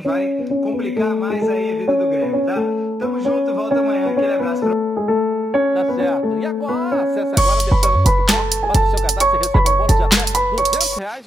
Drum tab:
CC |------------------------------------------------|------------------------------------------------|------------------------------------------------|------------------------------------------------|
HH |------------------------------------------------|------------------------------------------------|------------------------------------------------|------------------------------------------------|
CP |------------------------------------------------|------------------------------------------------|------------------------------------------------|------------------------------------------------|
SD |------------------------------------------------|------------------------------------------------|------------------------------------------------|------------------------------------------------|

CC |x-----------------------------------------------|------------------------------------------------|
HH |x-----x-----x-----x-----x-----x-----x-----x--x--|x-----x-----x-----x-----x-x-x-x-----x-x-x-o-----|
CP |------------------------x-----------------------|------------------------x-----------------------|
SD |------------------------o-----------------------|------------------------o-----------------------|